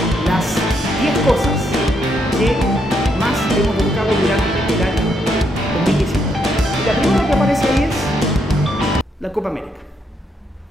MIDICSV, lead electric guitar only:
0, 0, Header, 1, 2, 480
1, 0, Start_track
1, 0, Tempo, 294551
1, 1387, Time_signature, 4, 2, 24, 8
1, 14681, End_track
2, 0, Start_track
2, 0, Title_t, "Lead electric guitar"
2, 0, Program_c, 0, 29
2, 0, Note_on_c, 0, 69, 79
2, 0, Note_on_c, 0, 72, 88
2, 191, Note_off_c, 0, 69, 0
2, 191, Note_off_c, 0, 72, 0
2, 206, Note_on_c, 0, 69, 64
2, 216, Note_on_c, 0, 72, 72
2, 423, Note_off_c, 0, 69, 0
2, 433, Note_off_c, 0, 72, 0
2, 447, Note_on_c, 0, 69, 62
2, 457, Note_on_c, 0, 72, 75
2, 661, Note_off_c, 0, 69, 0
2, 680, Note_on_c, 0, 60, 71
2, 692, Note_off_c, 0, 72, 0
2, 692, Note_on_c, 0, 69, 70
2, 891, Note_off_c, 0, 60, 0
2, 893, Note_off_c, 0, 69, 0
2, 906, Note_on_c, 0, 60, 65
2, 919, Note_on_c, 0, 69, 73
2, 1132, Note_off_c, 0, 60, 0
2, 1143, Note_off_c, 0, 69, 0
2, 1157, Note_on_c, 0, 64, 74
2, 1165, Note_on_c, 0, 69, 77
2, 1375, Note_off_c, 0, 64, 0
2, 1389, Note_off_c, 0, 69, 0
2, 1408, Note_on_c, 0, 64, 76
2, 1417, Note_on_c, 0, 67, 61
2, 1623, Note_off_c, 0, 64, 0
2, 1633, Note_off_c, 0, 67, 0
2, 1646, Note_on_c, 0, 64, 69
2, 1658, Note_on_c, 0, 67, 72
2, 1855, Note_off_c, 0, 64, 0
2, 1864, Note_off_c, 0, 67, 0
2, 1875, Note_on_c, 0, 64, 78
2, 1884, Note_on_c, 0, 67, 85
2, 2094, Note_off_c, 0, 64, 0
2, 2108, Note_off_c, 0, 67, 0
2, 2130, Note_on_c, 0, 67, 97
2, 3514, Note_off_c, 0, 67, 0
2, 4042, Note_on_c, 0, 81, 81
2, 4279, Note_off_c, 0, 81, 0
2, 4279, Note_on_c, 0, 79, 96
2, 4504, Note_off_c, 0, 79, 0
2, 4510, Note_on_c, 0, 81, 83
2, 4740, Note_off_c, 0, 81, 0
2, 4759, Note_on_c, 0, 79, 89
2, 4984, Note_off_c, 0, 79, 0
2, 4995, Note_on_c, 0, 76, 94
2, 5222, Note_off_c, 0, 76, 0
2, 5257, Note_on_c, 0, 74, 88
2, 5489, Note_off_c, 0, 74, 0
2, 5489, Note_on_c, 0, 76, 86
2, 5705, Note_off_c, 0, 76, 0
2, 5712, Note_on_c, 0, 75, 87
2, 5940, Note_off_c, 0, 75, 0
2, 5972, Note_on_c, 0, 74, 80
2, 6190, Note_off_c, 0, 74, 0
2, 6211, Note_on_c, 0, 69, 91
2, 6460, Note_off_c, 0, 69, 0
2, 6460, Note_on_c, 0, 67, 87
2, 6674, Note_off_c, 0, 67, 0
2, 6704, Note_on_c, 0, 69, 71
2, 6916, Note_off_c, 0, 69, 0
2, 6948, Note_on_c, 0, 67, 87
2, 7179, Note_off_c, 0, 67, 0
2, 7179, Note_on_c, 0, 64, 86
2, 7393, Note_off_c, 0, 64, 0
2, 7424, Note_on_c, 0, 69, 88
2, 8800, Note_off_c, 0, 69, 0
2, 10348, Note_on_c, 0, 79, 96
2, 10495, Note_on_c, 0, 74, 94
2, 10501, Note_off_c, 0, 79, 0
2, 10654, Note_off_c, 0, 74, 0
2, 10665, Note_on_c, 0, 76, 98
2, 10832, Note_off_c, 0, 76, 0
2, 10832, Note_on_c, 0, 79, 110
2, 10983, Note_off_c, 0, 79, 0
2, 10990, Note_on_c, 0, 74, 97
2, 11156, Note_off_c, 0, 74, 0
2, 11156, Note_on_c, 0, 76, 100
2, 11307, Note_off_c, 0, 76, 0
2, 11307, Note_on_c, 0, 79, 88
2, 11448, Note_on_c, 0, 74, 102
2, 11461, Note_off_c, 0, 79, 0
2, 11621, Note_off_c, 0, 74, 0
2, 11621, Note_on_c, 0, 76, 98
2, 11779, Note_off_c, 0, 76, 0
2, 11786, Note_on_c, 0, 79, 103
2, 12719, Note_off_c, 0, 79, 0
2, 14120, Note_on_c, 0, 86, 102
2, 14348, Note_off_c, 0, 86, 0
2, 14364, Note_on_c, 0, 83, 95
2, 14681, Note_off_c, 0, 83, 0
2, 14681, End_track
0, 0, End_of_file